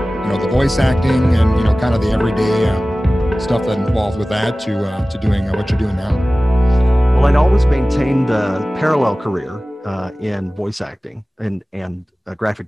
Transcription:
Already playing: harp A3 B3 A4 B4, harmonium E4 A4, ambient pad A4 D5 E5 B5, synth texture B4
0.12 harmonium F#3 B3 E4 A4, shaker
0.42 harp B4, shaker
0.51 sub bass F#1, harmonium F#3 B3 E4 A4, kick, shaker
0.69 shaker
0.81 harp B3, kick
0.97 sub bass E2, shaker
1.09 harp B3, cross-stick, shaker
1.24 harp E4, kick, shaker
1.36 sub bass B1, harp A3
1.52 harp B3, shaker
1.64 sub bass C#2, harmonium F#3 B3 E4 A4, harp B3, ambient pad C#5 G5 E6, kick, shaker
1.80 shaker
1.93 kick
2.07 sub bass G1, harmonium F#3 B3 E4 A4, harp B3, shaker
2.20 harp A3, cross-stick, shaker
2.34 harmonium F#3 B3 E4, harp B3, shaker
2.38 harmonium A4
2.49 harp A4
2.63 harp B3, kick, shaker
2.76 shaker
2.92 shaker
3.02 sub bass B1, harmonium F#3 B3 E4, harp A4, kick
3.06 harmonium A4
3.19 sub bass G1, harp B3, shaker
3.32 cross-stick, shaker
3.47 harp B3, shaker
3.61 harp B4
3.75 shaker
3.86 ambient pad F#6, kick, shaker
4.03 shaker
4.31 shaker
4.43 cross-stick, shaker
4.58 shaker
4.86 shaker
4.98 kick, shaker
5.14 shaker
5.26 kick
5.42 shaker
5.54 cross-stick, shaker
5.70 kick, shaker
5.98 shaker
6.07 sub bass B1, harmonium F#3 B3, harp B3, ambient pad D4 A4 B4 F#5, kick
6.11 harmonium E4 A4

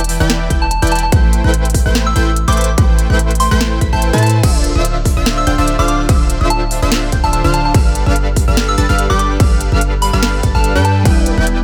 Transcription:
Already playing: 808-style bass E1, supersaw synth E3 E4 B4 D5 G5, synth pluck G6
0.04 closed hi-hat
0.09 open hi-hat
0.20 808-style bass E1, supersaw synth E3 E4 B4 D5 G5, synth pluck G6
0.30 snare, closed hi-hat
0.50 808-style bass E1, supersaw synth E3 E4 B4 D5 G5, synth pluck G6, kick, closed hi-hat
0.62 synth bell A5
0.71 synth bell A5, closed hi-hat
0.82 808-style bass E1, supersaw synth E3 E4 B4 D5 G5, synth pluck G6, closed hi-hat
0.87 closed hi-hat
0.92 synth bell A5, closed hi-hat
0.95 closed hi-hat
0.99 closed hi-hat
1.03 synth bell A5
1.12 808-style bass A1, supersaw synth A3 E4 B4 C5 G5, synth pluck G6, kick, closed hi-hat
1.33 closed hi-hat
1.44 808-style bass A1, supersaw synth A3 E4 B4 C5 G5, synth pluck G6
1.54 closed hi-hat
1.65 closed hi-hat
1.70 closed hi-hat
1.74 kick, open hi-hat
1.86 808-style bass A1, supersaw synth A3 E4 B4 C5 G5, synth pluck G6
1.95 snare, closed hi-hat
2.06 synth bell E6
2.16 808-style bass A1, supersaw synth A3 E4 B4 C5 G5, synth pluck G6, closed hi-hat
2.36 closed hi-hat
2.48 808-style bass A1, supersaw synth A3 E4 B4 C5 G5, synth bell D6, synth pluck G6, closed hi-hat
2.52 closed hi-hat
2.57 synth bell D6, closed hi-hat
2.61 closed hi-hat
2.64 closed hi-hat
2.78 808-style bass A1, supersaw synth A3 E4 B4 C5 G5, synth pluck G6, kick, closed hi-hat
2.99 closed hi-hat
3.10 808-style bass A1, supersaw synth A3 E4 B4 C5 G5, synth pluck G6
3.19 closed hi-hat
3.31 closed hi-hat
3.35 closed hi-hat
3.40 synth bell C6, open hi-hat
3.51 808-style bass A1, supersaw synth A3 E4 B4 C5 G5, synth pluck G6
3.61 snare, closed hi-hat
3.81 808-style bass A1, supersaw synth A3 E4 B4 C5 B5, synth pluck B6, kick, closed hi-hat
3.93 808-style bass A1, supersaw synth A3 E4 B4 C5 G5, synth bell A5, synth pluck G6
4.02 closed hi-hat
4.13 808-style bass A2, supersaw synth A3 E4 B4 C5 A5, synth pluck A6, closed hi-hat
4.18 closed hi-hat
4.23 synth bell A5, closed hi-hat
4.26 closed hi-hat
4.30 closed hi-hat
4.43 808-style bass D1, supersaw synth D3 D4 F4 E5, synth pluck E6, kick, closed hi-hat, crash
4.64 closed hi-hat
4.75 808-style bass D1, supersaw synth D3 D4 F4 C5 E5, synth pluck E6
4.85 closed hi-hat
5.05 kick, open hi-hat
5.17 808-style bass D1, supersaw synth D3 D4 F4 C5 E5, synth pluck E6
5.26 snare, closed hi-hat, crash
5.38 synth bell E6
5.47 808-style bass D1, supersaw synth D3 D4 F4 C5 G5, synth pluck G6, closed hi-hat
5.58 808-style bass D1, supersaw synth D3 D4 F4 C5 E5, synth pluck E6
5.68 closed hi-hat
5.79 808-style bass D1, supersaw synth D3 D4 F4 C5 F5, synth bell D6, synth pluck F6
5.88 synth bell D6, closed hi-hat
6.09 808-style bass D1, supersaw synth D3 D4 F4 C5 E5, synth pluck E6, kick, closed hi-hat, crash
6.30 closed hi-hat
6.41 808-style bass D1, supersaw synth D3 D4 F4 C5 E5, synth pluck E6
6.50 synth bell A5, closed hi-hat
6.71 open hi-hat
6.82 808-style bass D1, supersaw synth D3 D4 F4 C5 E5, synth pluck E6
6.92 snare, closed hi-hat, crash
7.12 808-style bass D1, supersaw synth D3 D4 F4 C5 G5, synth pluck G6, kick, closed hi-hat
7.24 808-style bass D1, supersaw synth D3 D4 F4 C5 E5, synth bell A5, synth pluck E6
7.33 synth bell A5, closed hi-hat
7.44 808-style bass D1, supersaw synth D3 D4 F4 C5 F5, synth pluck F6
7.54 synth bell A5, closed hi-hat
7.65 synth bell A5
7.74 808-style bass G1, supersaw synth G3 D4 A4 B4 F5, synth pluck F6, kick, closed hi-hat, crash
7.95 closed hi-hat
8.06 808-style bass G1, supersaw synth G3 D4 A4 B4 F5, synth pluck F6
8.16 closed hi-hat
8.36 kick, open hi-hat
8.48 808-style bass G1, supersaw synth G3 D4 A4 B4 F5, synth pluck F6
8.57 snare, closed hi-hat, crash
8.69 synth bell E6
8.78 808-style bass G1, supersaw synth G3 D4 A4 B4 A5, synth pluck A6, closed hi-hat
8.89 808-style bass G1, supersaw synth G3 D4 A4 B4 F5, synth pluck F6
8.99 closed hi-hat
9.10 808-style bass G1, supersaw synth G3 D4 A4 B4 G5, synth bell D6, synth pluck G6
9.19 synth bell D6, closed hi-hat
9.40 808-style bass G1, supersaw synth G3 D4 A4 B4 F5, synth pluck F6, kick, closed hi-hat, crash
9.61 closed hi-hat
9.72 808-style bass G1, supersaw synth G3 D4 A4 B4 F5, synth pluck F6
9.81 closed hi-hat
10.02 synth bell B5, open hi-hat
10.13 808-style bass G1, supersaw synth G3 D4 A4 B4 F5, synth pluck F6
10.23 snare, closed hi-hat, crash
10.43 808-style bass G1, supersaw synth G3 D4 A4 B4 A5, synth pluck A6, kick, closed hi-hat
10.55 808-style bass G1, supersaw synth G3 D4 A4 B4 F5, synth bell A5, synth pluck F6
10.64 closed hi-hat
10.75 808-style bass G2, supersaw synth G3 D4 A4 B4 G5, synth pluck G6
10.85 synth bell A5, closed hi-hat
11.03 808-style bass E1, supersaw synth E3 E4 B4 D5 G5, synth keys G3 B3 D4 E4, synth pluck G6, kick, closed hi-hat, crash
11.07 synth keys B4
11.26 closed hi-hat
11.37 808-style bass E1, supersaw synth E3 E4 B4 D5 G5, synth pluck G6
11.47 closed hi-hat

